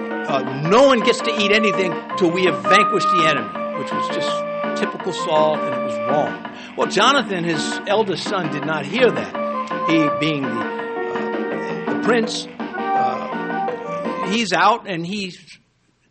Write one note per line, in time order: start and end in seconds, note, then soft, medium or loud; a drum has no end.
0.00 0.22 D2 medium
0.00 0.25 A#4 medium
0.10 0.27 F#5 medium
0.10 high timbale medium
0.28 0.43 D2 medium
0.28 0.54 A#3 medium
0.28 0.54 D4 medium
0.28 0.54 G4 medium
0.28 0.46 G5 medium
0.28 bombo rim medium
0.28 high conga medium
0.28 low timbale medium
0.28 short guiro medium
0.47 0.64 G5 medium
0.47 bombo rim medium
0.47 high conga medium
0.47 low timbale medium
0.47 short guiro medium
0.65 0.94 G1 medium
0.65 0.73 D5 medium
0.65 bombo low medium
0.65 bombo rim medium
0.65 high timbale medium
0.65 long guiro medium
0.83 1.00 C5 medium
0.83 high conga soft
1.01 1.31 D2 medium
1.01 1.07 A#3 medium
1.01 1.07 D4 medium
1.01 1.08 G4 medium
1.01 1.20 C5 medium
1.01 bombo rim medium
1.01 high conga loud
1.01 high timbale medium
1.01 short guiro medium
1.19 1.38 A#3 medium
1.19 1.38 D4 medium
1.19 1.39 G4 medium
1.19 1.36 D5 medium
1.19 bombo rim medium
1.19 high conga medium
1.19 high timbale medium
1.19 short guiro medium
1.37 1.67 D2 medium
1.37 1.54 D5 loud
1.37 bombo low medium
1.37 bombo rim medium
1.37 high conga soft
1.37 high timbale medium
1.37 long guiro medium
1.57 1.90 D5 loud
1.73 1.89 D2 medium
1.73 1.99 A#3 medium
1.73 1.99 D4 medium
1.73 1.99 A#4 medium
1.73 bombo rim medium
1.73 high conga medium
1.73 high timbale medium
1.73 low timbale medium
1.73 short guiro medium
1.91 2.01 A#4 medium
1.91 bombo rim medium
1.91 high conga medium
1.91 high timbale medium
1.91 short guiro medium
2.09 2.39 C2 medium
2.09 2.28 C5 medium
2.09 bombo low medium
2.09 bombo rim medium
2.09 high timbale medium
2.09 long guiro medium
2.28 2.47 C5 medium
2.28 high conga soft
2.28 low conga medium
2.46 2.75 G2 medium
2.46 2.52 C4 medium
2.46 2.52 D#4 medium
2.46 2.53 G4 medium
2.46 2.55 D5 loud
2.46 bombo rim medium
2.46 high conga loud
2.46 high timbale medium
2.46 short guiro medium
2.64 2.83 C4 medium
2.64 2.83 D#4 soft
2.64 2.83 G4 medium
2.64 3.33 D#5 loud
2.64 bombo rim medium
2.64 high conga medium
2.64 high timbale medium
2.64 short guiro medium
2.82 3.12 G2 medium
2.82 bombo low medium
2.82 bombo rim medium
2.82 high conga soft
2.82 high timbale medium
2.82 long guiro medium
3.18 3.33 G2 medium
3.18 3.44 C4 medium
3.18 3.44 D#4 medium
3.18 3.44 G4 medium
3.18 bombo rim medium
3.18 high conga medium
3.18 low conga medium
3.18 high timbale medium
3.18 low timbale medium
3.18 short guiro medium
3.37 bombo rim medium
3.37 high conga medium
3.37 high timbale medium
3.37 short guiro medium
3.54 3.84 D2 loud
3.54 3.72 D5 medium
3.54 bombo low medium
3.54 bombo rim medium
3.54 high timbale medium
3.54 long guiro medium
3.73 4.11 C5 medium
3.73 high conga soft
3.91 4.20 A1 medium
3.91 3.97 A3 medium
3.91 3.98 D4 medium
3.91 3.98 F#4 medium
3.91 bombo rim medium
3.91 high conga loud
3.91 high timbale medium
3.91 short guiro medium
4.09 4.28 A3 medium
4.09 4.28 D4 medium
4.09 4.29 A4 medium
4.09 4.43 D5 loud
4.09 bombo rim medium
4.09 high conga medium
4.09 high timbale medium
4.09 short guiro medium
4.27 4.57 A1 medium
4.27 bombo low medium
4.27 bombo rim medium
4.27 high conga soft
4.27 high timbale medium
4.27 long guiro medium
4.45 4.83 D5 medium
4.63 4.78 A1 medium
4.63 4.89 A3 medium
4.63 4.89 D4 medium
4.63 4.89 F#4 medium
4.63 bombo rim medium
4.63 high conga medium
4.63 high timbale medium
4.63 low timbale medium
4.63 short guiro medium
4.81 4.90 C5 medium
4.81 bombo rim medium
4.81 high conga medium
4.81 high timbale medium
4.81 short guiro medium
4.99 5.29 G1 loud
4.99 5.19 A#4 medium
4.99 bombo low medium
4.99 bombo rim medium
4.99 high timbale medium
4.99 long guiro medium
5.18 5.52 C5 medium
5.18 high conga soft
5.18 low conga medium
5.36 5.65 D2 loud
5.36 5.42 A#3 medium
5.36 5.42 D4 medium
5.36 5.42 G4 medium
5.36 bombo rim medium
5.36 high conga loud
5.36 high timbale medium
5.36 short guiro medium
5.54 5.73 A#3 medium
5.54 5.73 D4 medium
5.54 5.73 G4 medium
5.54 6.23 D5 loud
5.54 bombo rim medium
5.54 high conga medium
5.54 high timbale medium
5.54 short guiro medium
5.72 6.01 D2 medium
5.72 bombo low medium
5.72 bombo rim medium
5.72 high conga soft
5.72 high timbale medium
5.72 long guiro medium
6.09 6.23 D2 medium
6.09 6.34 A#3 medium
6.09 6.34 D4 medium
6.09 6.34 F#4 medium
6.09 bombo low medium
6.09 bombo rim medium
6.09 high conga medium
6.09 low conga medium
6.09 high timbale medium
6.09 low timbale medium
6.09 short guiro medium
6.27 bombo rim medium
6.27 high conga medium
6.27 high timbale medium
6.27 short guiro medium
6.45 6.74 G1 loud
6.45 bombo low medium
6.45 bombo rim medium
6.45 high timbale medium
6.45 long guiro medium
6.64 high conga soft
6.81 7.10 D2 loud
6.81 6.87 A#3 medium
6.81 6.87 D4 medium
6.81 6.88 F#4 medium
6.81 bombo rim medium
6.81 high conga loud
6.81 high timbale medium
6.81 short guiro medium
6.99 7.18 A#3 medium
6.99 7.18 D4 medium
6.99 7.19 G4 medium
6.99 bombo rim medium
6.99 high conga medium
6.99 high timbale medium
6.99 short guiro medium
7.17 7.46 D2 loud
7.17 bombo low medium
7.17 bombo rim medium
7.17 high conga soft
7.17 high timbale medium
7.17 long guiro medium
7.53 7.68 D2 medium
7.53 7.78 A#3 medium
7.53 7.79 D4 medium
7.53 7.79 F#4 loud
7.53 bombo rim medium
7.53 high conga medium
7.53 high timbale medium
7.53 short guiro medium
7.72 bombo rim medium
7.72 high conga medium
7.72 high timbale medium
7.72 short guiro medium
7.90 8.19 C2 loud
7.90 bombo low medium
7.90 bombo rim medium
7.90 high timbale medium
7.90 long guiro medium
8.09 high conga soft
8.25 8.55 G2 medium
8.25 8.32 C4 medium
8.25 8.32 D#4 medium
8.25 8.32 G4 medium
8.25 bombo rim medium
8.25 high conga loud
8.25 high timbale medium
8.25 short guiro medium
8.44 8.63 C4 medium
8.44 8.63 D#4 medium
8.44 8.63 G4 medium
8.44 bombo rim medium
8.44 high conga medium
8.44 high timbale medium
8.44 short guiro medium
8.62 8.91 G2 medium
8.62 bombo low medium
8.62 bombo rim medium
8.62 high conga soft
8.62 high timbale medium
8.62 long guiro medium
8.98 9.13 G2 medium
8.98 9.23 C4 medium
8.98 9.24 D#4 medium
8.98 9.24 G4 medium
8.98 bombo low medium
8.98 bombo rim medium
8.98 high conga medium
8.98 low conga medium
8.98 high timbale medium
8.98 short guiro medium
9.16 bombo rim medium
9.16 high conga medium
9.16 high timbale medium
9.16 short guiro medium
9.34 9.63 D2 loud
9.34 9.51 D5 medium
9.34 bombo low medium
9.34 bombo rim medium
9.34 high timbale medium
9.34 long guiro medium
9.53 9.61 C5 medium
9.53 high conga soft
9.70 10.00 A1 medium
9.70 9.77 A3 medium
9.70 9.77 D4 medium
9.70 9.77 F#4 medium
9.70 9.87 C5 loud
9.70 bombo rim medium
9.70 high conga loud
9.70 high timbale medium
9.70 short guiro medium
9.89 10.08 A3 medium
9.89 10.08 D4 medium
9.89 10.08 A4 medium
9.89 10.22 D5 loud
9.89 bombo rim medium
9.89 high conga medium
9.89 high timbale medium
9.89 short guiro medium
10.07 10.36 A1 medium
10.07 bombo low medium
10.07 bombo rim medium
10.07 high conga soft
10.07 high timbale medium
10.07 long guiro medium
10.25 10.33 D5 medium
10.42 10.57 A1 medium
10.42 10.68 A3 medium
10.42 10.68 D4 medium
10.42 10.69 F#4 medium
10.42 10.54 C5 medium
10.42 bombo rim medium
10.42 high conga medium
10.42 high timbale medium
10.42 short guiro medium
10.55 10.61 C5 medium
10.61 11.84 A#4 medium
10.61 bombo rim medium
10.61 high conga medium
10.61 high timbale medium
10.61 short guiro medium
10.78 11.08 G1 medium
10.78 bombo low medium
10.78 bombo rim medium
10.78 high timbale medium
10.78 long guiro medium
10.96 11.50 F#4 medium
10.96 high conga soft
11.15 11.44 D2 medium
11.15 11.21 A#3 medium
11.15 11.21 D4 medium
11.15 11.22 G4 medium
11.15 bombo rim medium
11.15 high conga loud
11.15 high timbale medium
11.15 short guiro medium
11.33 11.52 A#3 medium
11.33 11.52 D4 medium
11.33 11.52 G4 medium
11.33 bombo rim medium
11.33 high conga medium
11.33 high timbale medium
11.33 short guiro medium
11.51 11.80 D2 medium
11.51 11.68 G4 loud
11.51 bombo low medium
11.51 bombo rim medium
11.51 low conga medium
11.51 high timbale medium
11.51 long guiro medium
11.69 11.88 G4 medium
11.69 low conga medium
11.69 low timbale medium
11.86 12.02 D2 medium
11.86 12.12 A#3 medium
11.86 12.12 D4 medium
11.86 12.21 D4 medium
11.86 12.13 F#4 medium
11.86 bombo rim medium
11.86 low conga medium
11.86 low timbale medium
11.86 short guiro medium
12.05 bombo rim medium
12.05 low conga medium
12.05 low timbale medium
12.05 short guiro medium
12.23 12.81 G1 loud
12.23 bombo low medium
12.23 bombo rim medium
12.23 cowbell medium
12.23 long guiro medium
12.42 high conga soft
12.59 12.66 A#3 medium
12.59 12.66 D4 medium
12.59 12.66 G4 medium
12.59 bombo rim medium
12.59 high conga loud
12.59 short guiro medium
12.73 12.76 F#4 medium
12.78 12.97 A#3 medium
12.78 12.97 D4 medium
12.78 13.13 G4 loud
12.78 12.97 A#4 medium
12.78 bombo rim medium
12.78 high conga medium
12.78 short guiro medium
12.96 13.25 D2 loud
12.96 bombo low medium
12.96 bombo rim medium
12.96 cowbell medium
12.96 high conga soft
12.96 long guiro medium
13.13 13.31 C5 medium
13.31 13.61 A#1 medium
13.31 13.57 A#3 medium
13.31 13.57 D4 medium
13.31 13.58 F#4 medium
13.31 13.49 A#4 medium
13.31 bombo rim medium
13.31 high conga medium
13.31 low timbale medium
13.31 short guiro medium
13.49 13.67 G4 medium
13.49 bombo rim medium
13.49 high conga medium
13.49 short guiro medium
13.67 14.26 G1 loud
13.67 13.85 A#4 medium
13.67 bombo low medium
13.67 bombo rim medium
13.67 cowbell loud
13.67 long guiro medium
13.85 14.03 D5 medium
13.85 high conga soft
13.85 low conga medium
14.04 14.11 A#3 medium
14.04 14.11 D4 medium
14.04 14.11 A#4 medium
14.04 14.22 C5 medium
14.04 bombo rim medium
14.04 high conga loud
14.04 short guiro medium
14.22 14.36 A#3 medium
14.22 14.36 D4 medium
14.22 14.36 G4 medium
14.22 14.36 A#4 loud
14.22 bombo rim medium
14.22 short guiro medium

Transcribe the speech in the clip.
Uh, no one gets to eat anything till we have vanquished the enemy, which was just typical Saul, and it was wrong. Well, Jonathan, his eldest son, did not hear that. He, being the uh, the prince, uh, he's out and he's